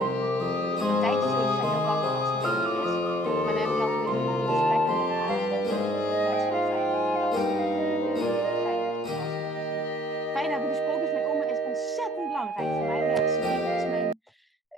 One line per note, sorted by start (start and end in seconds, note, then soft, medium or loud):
0.00 0.37 C2 soft
0.00 0.40 C2 medium
0.00 0.76 C4 soft
0.00 0.77 D#4 soft
0.00 0.77 G4 soft
0.00 0.81 G4 medium
0.00 0.07 C6 medium
0.21 0.42 D6 medium
0.40 0.77 F2 soft
0.40 0.81 F2 medium
0.40 0.83 D#6 medium
0.77 2.38 C4 soft
0.77 2.38 D#4 soft
0.77 2.39 G#4 soft
0.81 1.18 G#2 medium
0.81 1.22 G#2 medium
0.81 2.45 G#4 medium
0.81 1.02 C6 medium
1.03 1.24 D6 medium
1.22 1.59 C3 medium
1.22 1.51 C3 medium
1.22 1.62 D#6 medium
1.63 2.00 D#3 medium
1.63 2.03 D#3 medium
1.63 1.86 C6 medium
1.85 2.04 D6 medium
2.03 2.40 C3 soft
2.03 2.46 C3 medium
2.03 2.46 D#6 medium
2.41 2.84 A2 medium
2.41 5.65 C4 soft
2.41 5.66 D#4 soft
2.41 5.67 F4 soft
2.41 3.27 F4 medium
2.45 2.81 A2 soft
2.45 2.67 F6 medium
2.66 2.86 D6 medium
2.84 3.21 F2 soft
2.84 3.24 F2 medium
2.84 3.08 D#6 medium
3.06 3.25 D6 medium
3.24 3.62 D#2 soft
3.24 3.65 D#2 medium
3.24 4.09 A4 medium
3.24 3.44 C6 medium
3.45 3.66 D#6 medium
3.65 4.06 D2 medium
3.65 4.03 D2 soft
3.65 3.88 D6 medium
3.86 4.05 A#5 medium
4.05 4.47 C2 medium
4.05 4.44 C2 medium
4.05 4.87 F4 medium
4.05 4.11 C6 loud
4.27 4.33 A#5 medium
4.47 4.90 D#2 medium
4.47 4.85 D#2 medium
4.47 4.86 A5 medium
4.87 5.25 F2 medium
4.87 5.29 F2 medium
4.87 5.72 G4 medium
4.87 5.08 C6 medium
5.09 5.28 A5 medium
5.28 5.66 G2 soft
5.28 5.70 G2 medium
5.28 5.35 F5 medium
5.51 5.57 D5 medium
5.65 7.29 A#3 soft
5.65 7.30 D4 soft
5.65 7.31 F4 soft
5.69 7.31 G#2 soft
5.69 7.38 G#2 medium
5.69 6.52 G#4 medium
5.69 5.75 C5 medium
5.91 6.13 D5 medium
6.11 6.34 D#5 medium
6.33 6.52 G5 medium
6.52 7.38 F4 medium
6.52 6.73 F5 medium
6.74 6.95 G5 medium
6.94 7.17 G#5 medium
7.16 7.34 F5 medium
7.32 8.17 G2 soft
7.32 8.14 A#3 soft
7.32 8.17 D#4 soft
7.32 8.17 G4 soft
7.32 7.60 G5 medium
7.36 8.22 G2 medium
7.36 8.23 D#4 medium
7.59 7.80 F5 medium
7.78 7.99 D#5 medium
8.01 8.21 C5 medium
8.16 9.03 A#3 soft
8.16 9.04 D4 soft
8.16 9.05 G#4 soft
8.20 9.04 A#2 soft
8.20 9.08 A#2 medium
8.20 9.08 F4 medium
8.20 8.46 D5 medium
8.44 8.67 D#5 medium
8.65 8.89 F5 medium
9.04 12.53 A#3 soft
9.04 12.53 D#4 soft
9.04 12.54 G4 soft
9.08 12.22 D#3 soft
9.08 12.22 D#3 medium
9.08 12.12 G4 medium
9.08 12.15 D#5 medium
12.16 12.60 G#5 medium
12.58 13.39 D#2 soft
12.58 13.39 D#2 medium
12.58 14.13 G4 medium
12.58 12.83 G5 medium
12.81 13.03 F5 medium
13.01 13.43 D#5 medium
13.42 14.13 F2 medium
13.42 14.03 A#3 soft
13.42 14.03 D#4 soft
13.42 14.03 G4 soft
13.42 13.64 G5 medium
13.65 13.87 F5 medium
13.85 14.13 D#5 medium